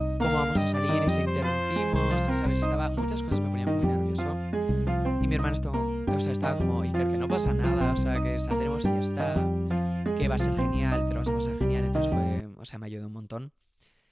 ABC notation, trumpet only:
X:1
M:4/4
L:1/16
Q:1/4=174
K:Cm
V:1 name="Trumpet"
z2 f4 e2 d4 e2 c2 | c6 c4 B2 c3 z | z16 | z16 |
z16 | z16 | z16 | z16 |
z16 |]